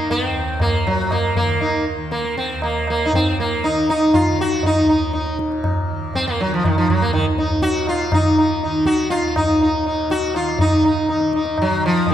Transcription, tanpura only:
0.00 0.27 D#2 medium
0.00 0.83 A#2 medium
0.00 1.39 D#3 medium
0.27 2.52 D#2 medium
0.83 3.09 A#2 medium
1.39 1.96 D#3 medium
1.96 3.65 D#3 medium
2.53 4.77 D#2 medium
3.10 5.32 A#2 medium
3.65 4.21 D#3 medium
4.21 5.88 D#3 medium
4.77 6.99 D#2 medium
5.33 7.55 A#2 medium
5.88 6.45 D#3 medium
6.45 8.10 D#3 medium
7.00 9.19 D#2 medium
7.55 9.75 A#2 medium
8.10 8.65 D#3 medium
8.65 10.32 D#3 medium
9.20 12.13 D#2 medium
9.76 12.13 A#2 medium
10.32 11.13 D#3 medium
11.13 11.68 D#3 medium
11.68 12.13 D#3 medium

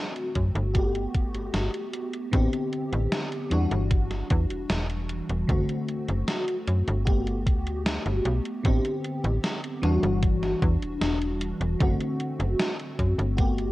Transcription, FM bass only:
0.36 0.51 F#2 medium
0.55 1.07 G1 loud
1.34 1.50 G1 soft
1.54 1.69 G1 medium
2.33 2.48 A1 loud
2.92 3.08 A1 loud
3.52 3.67 E2 medium
3.71 4.23 G1 loud
4.31 4.46 E2 loud
4.50 4.66 E1 soft
4.70 5.22 E1 medium
5.30 5.45 E1 medium
5.49 5.64 F#1 loud
6.09 6.24 F#1 medium
6.68 6.83 F#2 medium
6.88 7.48 G1 loud
7.47 7.99 D2 medium
8.06 8.21 G1 medium
8.25 8.41 B1 loud
8.65 8.80 A1 loud
9.24 9.39 A1 loud
9.83 9.98 E2 medium
10.03 10.55 G1 loud
10.62 10.77 E2 loud
10.82 10.98 E1 soft
11.01 11.53 E1 medium
11.61 11.76 E1 medium
11.80 11.96 F#1 loud
12.40 12.55 F#1 loud
12.99 13.14 F#2 medium
13.18 13.70 G1 loud

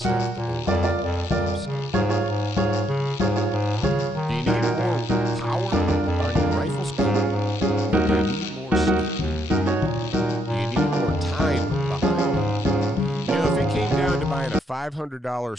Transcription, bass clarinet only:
0.04 0.30 A#2 medium
0.36 0.61 A#2 medium
0.68 0.93 F2 loud
0.99 1.24 F2 loud
1.31 1.56 F2 medium
1.62 1.88 C#3 medium
1.94 2.19 G#2 loud
2.26 2.51 G#2 medium
2.57 2.82 G#2 medium
2.89 3.14 C#3 medium
3.20 3.46 G#2 medium
3.52 3.85 G#2 loud
3.84 4.09 C#3 medium
4.15 4.40 D#3 medium
4.46 4.72 A#2 loud
4.78 5.03 A#2 loud
5.09 5.35 A#2 medium
5.41 5.66 A#2 medium
5.72 5.98 F2 loud
6.04 6.29 F2 loud
6.35 6.61 F2 medium
6.67 6.92 C#3 medium
6.99 7.24 G#2 loud
7.30 7.55 G#2 loud
7.61 7.87 G#2 medium
7.93 8.05 D#2 loud
8.09 8.20 D#2 loud
8.72 8.83 D#2 loud
8.88 8.99 D#2 medium
9.19 9.44 D#2 medium
9.51 9.84 F#2 medium
9.82 10.07 A#2 medium
10.13 10.39 A#2 medium
10.45 10.70 A#2 medium
10.77 11.10 D3 medium
11.08 11.33 F2 medium
11.40 11.73 F2 medium
11.71 11.96 C#3 medium
12.03 12.36 F3 medium
12.34 12.60 G#2 loud
12.66 12.99 G#2 medium
12.97 13.22 C#3 medium
13.29 13.62 F3 medium
13.60 13.94 G#2 loud
13.92 14.25 C#3 medium
14.23 14.48 D#3 medium
14.55 14.59 F#3 medium

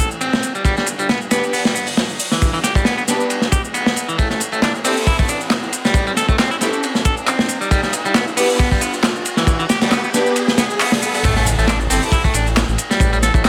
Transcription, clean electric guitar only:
0.21 0.54 C4 medium
0.55 0.63 G3 medium
0.65 0.74 G3 loud
0.78 0.87 G3 medium
0.99 1.07 G3 loud
1.09 1.19 B3 medium
1.31 1.43 B3 loud
1.53 1.62 B3 loud
1.65 1.75 G3 medium
1.75 1.87 B3 medium
2.32 2.52 E3 medium
2.53 2.58 E3 loud
2.64 2.73 G4 medium
2.75 2.85 G3 medium
2.85 2.96 B3 medium
2.97 3.02 B3 medium
3.52 3.61 G4 medium
3.74 4.07 B3 medium
4.09 4.16 E3 medium
4.18 4.27 A3 loud
4.31 4.40 A3 medium
4.52 4.60 A3 loud
4.63 4.72 D4 medium
4.85 4.96 C4 loud
5.07 5.16 E4 loud
5.19 5.28 A3 medium
5.29 5.40 D4 medium
5.85 6.06 G3 loud
6.07 6.11 G3 loud
6.17 6.26 A4 medium
6.29 6.38 A3 medium
6.38 6.50 C4 medium
6.51 6.56 E4 medium
7.05 7.14 A4 medium
7.27 7.60 C4 medium
7.61 7.69 G3 medium
7.71 7.80 G3 loud
7.83 7.93 G3 medium
8.05 8.13 G3 loud
8.15 8.24 B3 medium
8.37 8.49 B3 loud
8.59 8.68 B3 loud
8.71 8.81 G3 medium
8.82 8.93 B3 medium
9.37 9.58 E3 loud
9.59 9.64 E3 loud
9.70 9.79 G4 medium
9.82 9.91 G3 medium
9.92 10.03 B3 medium
10.04 10.09 B3 medium
10.58 10.64 B3 medium
10.80 10.92 B3 loud
11.03 11.13 B3 medium
11.15 11.24 B3 medium
11.25 11.34 A3 loud
11.36 11.46 A3 medium
11.59 11.66 A3 loud
11.68 11.77 D4 medium
11.90 12.02 C4 loud
12.13 12.22 E4 loud
12.24 12.34 A3 medium
12.35 12.46 D4 medium
12.91 13.12 G3 loud
13.13 13.17 G3 loud
13.23 13.32 A4 medium
13.35 13.44 A3 medium
13.45 13.48 C4 medium

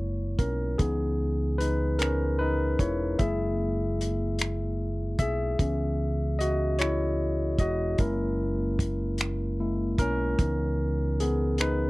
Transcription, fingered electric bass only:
0.00 0.35 F#1 medium
0.39 0.75 B1 medium
0.80 2.75 C#2 medium
2.80 3.15 E1 medium
3.20 5.15 F#1 medium
5.19 5.55 B1 medium
5.60 7.55 C#2 medium
7.59 7.95 E1 medium
7.99 9.95 F#1 medium
9.99 10.35 B1 medium
10.40 11.89 C#2 medium

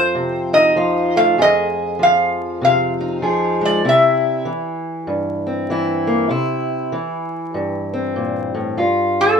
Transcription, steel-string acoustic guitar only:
0.00 1.36 F2 medium
0.00 0.75 F3 medium
0.00 0.53 C4 medium
0.00 0.76 F4 medium
0.15 0.77 C3 medium
0.53 1.36 D#4 medium
0.76 1.36 F3 medium
0.76 1.36 F4 medium
1.16 1.36 A3 medium
1.38 3.82 F2 medium
1.38 3.22 G#4 medium
1.99 3.21 F3 medium
2.61 3.24 C3 medium
3.01 3.83 D#4 medium
3.22 3.82 F3 medium
3.22 3.82 G#4 medium
3.61 3.82 G#3 medium
3.85 4.47 C3 medium
3.85 5.70 E4 medium
4.45 5.69 E3 medium
5.07 6.28 G2 medium
5.46 6.29 C4 medium
5.70 6.29 E3 medium
5.70 6.29 E4 medium
6.07 6.28 A#3 medium
6.29 6.92 C3 medium
6.29 8.77 E4 medium
6.92 8.75 E3 medium
7.54 8.75 G2 medium
7.94 8.76 C4 medium
8.16 8.54 A#2 medium
8.54 8.78 A2 medium
8.77 9.39 G2 medium
8.77 9.39 F4 medium

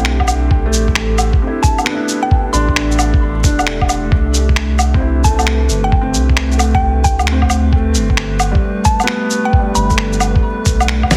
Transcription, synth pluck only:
0.00 0.47 G5 medium
1.63 2.00 A5 medium
2.23 2.46 G5 medium
2.53 2.91 C6 medium
5.24 5.62 A5 medium
5.84 6.07 G5 medium
6.75 6.98 G5 medium
7.04 7.69 G5 medium
8.85 9.22 A5 medium
9.45 9.69 G5 medium
9.75 10.13 B5 medium

